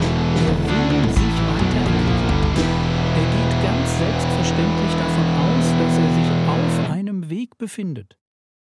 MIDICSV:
0, 0, Header, 1, 6, 480
1, 0, Start_track
1, 0, Key_signature, 1, "minor"
1, 0, Tempo, 695249
1, 1766, Time_signature, 4, 2, 24, 8
1, 5625, End_track
2, 0, Start_track
2, 0, Title_t, "Tonewheel organ"
2, 0, Program_c, 0, 16
2, 0, Note_on_c, 0, 64, 72
2, 0, Note_on_c, 0, 69, 75
2, 0, Note_on_c, 0, 78, 75
2, 1735, Note_off_c, 0, 69, 0
2, 1740, Note_off_c, 0, 64, 0
2, 1751, Note_off_c, 0, 78, 0
2, 1764, Note_on_c, 0, 78, 68
2, 1767, Note_on_c, 0, 71, 61
2, 1768, Note_on_c, 0, 64, 67
2, 4209, Note_off_c, 0, 78, 0
2, 4211, Note_off_c, 0, 64, 0
2, 4211, Note_off_c, 0, 71, 0
2, 5625, End_track
3, 0, Start_track
3, 0, Title_t, "Distorted electric guitar"
3, 0, Program_c, 1, 30
3, 0, Note_on_c, 1, 40, 112
3, 0, Note_on_c, 1, 47, 117
3, 0, Note_on_c, 1, 52, 127
3, 314, Note_off_c, 1, 40, 0
3, 319, Note_off_c, 1, 47, 0
3, 323, Note_on_c, 1, 40, 74
3, 324, Note_off_c, 1, 52, 0
3, 327, Note_on_c, 1, 47, 70
3, 464, Note_off_c, 1, 47, 0
3, 467, Note_on_c, 1, 50, 85
3, 473, Note_off_c, 1, 40, 0
3, 475, Note_on_c, 1, 57, 96
3, 477, Note_on_c, 1, 62, 105
3, 706, Note_off_c, 1, 50, 0
3, 709, Note_off_c, 1, 57, 0
3, 711, Note_off_c, 1, 62, 0
3, 712, Note_on_c, 1, 40, 79
3, 718, Note_on_c, 1, 47, 83
3, 799, Note_off_c, 1, 47, 0
3, 801, Note_on_c, 1, 45, 97
3, 805, Note_off_c, 1, 40, 0
3, 805, Note_on_c, 1, 52, 103
3, 810, Note_on_c, 1, 57, 97
3, 1092, Note_off_c, 1, 45, 0
3, 1094, Note_off_c, 1, 52, 0
3, 1096, Note_off_c, 1, 57, 0
3, 1097, Note_on_c, 1, 47, 99
3, 1106, Note_on_c, 1, 54, 95
3, 1186, Note_off_c, 1, 47, 0
3, 1191, Note_off_c, 1, 54, 0
3, 1192, Note_on_c, 1, 40, 92
3, 1198, Note_on_c, 1, 47, 99
3, 1277, Note_off_c, 1, 47, 0
3, 1280, Note_off_c, 1, 40, 0
3, 1280, Note_on_c, 1, 46, 88
3, 1286, Note_on_c, 1, 53, 98
3, 1291, Note_on_c, 1, 58, 101
3, 1571, Note_off_c, 1, 46, 0
3, 1574, Note_off_c, 1, 53, 0
3, 1577, Note_off_c, 1, 58, 0
3, 1577, Note_on_c, 1, 43, 89
3, 1581, Note_on_c, 1, 50, 91
3, 1587, Note_on_c, 1, 55, 93
3, 1751, Note_off_c, 1, 50, 0
3, 1754, Note_on_c, 1, 52, 109
3, 1758, Note_off_c, 1, 43, 0
3, 1762, Note_off_c, 1, 55, 0
3, 1767, Note_on_c, 1, 59, 102
3, 1776, Note_on_c, 1, 64, 107
3, 1783, Note_on_c, 1, 67, 116
3, 4709, Note_off_c, 1, 52, 0
3, 4721, Note_off_c, 1, 59, 0
3, 4726, Note_off_c, 1, 64, 0
3, 4729, Note_off_c, 1, 67, 0
3, 5625, End_track
4, 0, Start_track
4, 0, Title_t, "Distorted electric guitar"
4, 0, Program_c, 2, 30
4, 1763, Note_on_c, 2, 40, 96
4, 1776, Note_on_c, 2, 47, 116
4, 1789, Note_on_c, 2, 52, 111
4, 4717, Note_off_c, 2, 40, 0
4, 4726, Note_off_c, 2, 47, 0
4, 4733, Note_off_c, 2, 52, 0
4, 5625, End_track
5, 0, Start_track
5, 0, Title_t, "Fingered electric bass"
5, 0, Program_c, 3, 33
5, 0, Note_on_c, 3, 28, 97
5, 300, Note_off_c, 3, 28, 0
5, 330, Note_on_c, 3, 28, 92
5, 467, Note_off_c, 3, 28, 0
5, 478, Note_on_c, 3, 38, 101
5, 700, Note_off_c, 3, 38, 0
5, 720, Note_on_c, 3, 28, 79
5, 801, Note_off_c, 3, 28, 0
5, 805, Note_on_c, 3, 33, 94
5, 1082, Note_off_c, 3, 33, 0
5, 1108, Note_on_c, 3, 35, 85
5, 1191, Note_off_c, 3, 35, 0
5, 1198, Note_on_c, 3, 28, 106
5, 1282, Note_off_c, 3, 28, 0
5, 1288, Note_on_c, 3, 34, 98
5, 1563, Note_off_c, 3, 34, 0
5, 1585, Note_on_c, 3, 31, 97
5, 1754, Note_off_c, 3, 31, 0
5, 1768, Note_on_c, 3, 28, 87
5, 4695, Note_off_c, 3, 28, 0
5, 5625, End_track
6, 0, Start_track
6, 0, Title_t, "Drums"
6, 9, Note_on_c, 9, 38, 64
6, 78, Note_off_c, 9, 38, 0
6, 247, Note_on_c, 9, 38, 65
6, 316, Note_off_c, 9, 38, 0
6, 327, Note_on_c, 9, 48, 80
6, 396, Note_off_c, 9, 48, 0
6, 622, Note_on_c, 9, 48, 86
6, 691, Note_off_c, 9, 48, 0
6, 715, Note_on_c, 9, 47, 94
6, 784, Note_off_c, 9, 47, 0
6, 806, Note_on_c, 9, 36, 112
6, 875, Note_off_c, 9, 36, 0
6, 952, Note_on_c, 9, 47, 82
6, 1021, Note_off_c, 9, 47, 0
6, 1099, Note_on_c, 9, 45, 101
6, 1168, Note_off_c, 9, 45, 0
6, 1283, Note_on_c, 9, 45, 97
6, 1352, Note_off_c, 9, 45, 0
6, 1431, Note_on_c, 9, 43, 80
6, 1500, Note_off_c, 9, 43, 0
6, 1580, Note_on_c, 9, 43, 114
6, 1650, Note_off_c, 9, 43, 0
6, 1675, Note_on_c, 9, 43, 112
6, 1744, Note_off_c, 9, 43, 0
6, 1765, Note_on_c, 9, 49, 83
6, 1780, Note_on_c, 9, 38, 99
6, 1834, Note_off_c, 9, 49, 0
6, 1849, Note_off_c, 9, 38, 0
6, 5625, End_track
0, 0, End_of_file